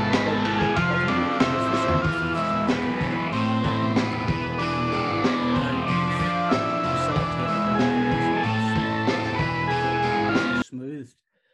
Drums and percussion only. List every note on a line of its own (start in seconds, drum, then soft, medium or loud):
0.13 snare loud
0.13 ride loud
0.45 ride medium
0.61 kick medium
0.61 snare soft
0.76 kick medium
0.76 ride medium
1.08 ride medium
1.40 snare loud
1.40 ride loud
1.73 snare medium
1.88 floor tom medium
2.04 kick loud
2.04 open hi-hat medium
2.37 open hi-hat medium
2.68 snare loud
2.68 open hi-hat medium
3.01 kick medium
3.01 open hi-hat soft
3.33 open hi-hat medium
3.64 kick medium
3.64 open hi-hat medium
3.96 snare loud
3.96 open hi-hat medium
4.28 kick loud
4.28 open hi-hat medium
4.59 open hi-hat medium
4.92 open hi-hat medium
5.24 snare loud
5.24 open hi-hat medium
5.55 kick medium
5.55 open hi-hat medium
5.88 open hi-hat medium
6.20 kick medium
6.20 open hi-hat medium
6.51 snare loud
6.51 open hi-hat medium
6.68 snare soft
6.83 open hi-hat medium
7.16 kick loud
7.16 open hi-hat medium
7.48 open hi-hat medium
7.79 snare loud
7.79 open hi-hat medium
8.11 kick medium
8.11 open hi-hat soft
8.44 open hi-hat medium
8.75 kick medium
8.75 open hi-hat soft
9.07 snare loud
9.07 open hi-hat medium
9.24 snare soft
9.39 kick loud
9.39 open hi-hat medium
9.71 open hi-hat medium
10.03 open hi-hat medium
10.35 snare loud
10.35 open hi-hat medium